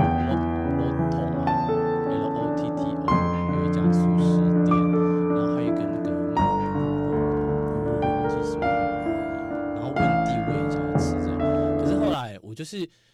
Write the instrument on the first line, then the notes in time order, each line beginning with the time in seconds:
grand piano
Already playing: G5
0.00 E2
0.31 E3
0.65 C#3
0.99 E3
1.34 C#4
1.47 A5
1.68 A4
2.06 C#4
2.41 D4
2.77 C#4
3.08 F2 C6
3.48 D3
3.84 F3
4.19 D3
4.55 D4
4.71 D6
4.93 A4
5.30 D4
5.67 E4
6.05 D4
6.37 G1 A#5
6.75 D3
7.12 D2
7.48 D3
7.86 D4
8.02 G5
8.24 A#4
8.62 D4 F5
9.06 E4
9.51 D4
9.96 A1 F5
10.47 D3
10.95 E2
11.40 D3 E5
11.86 D4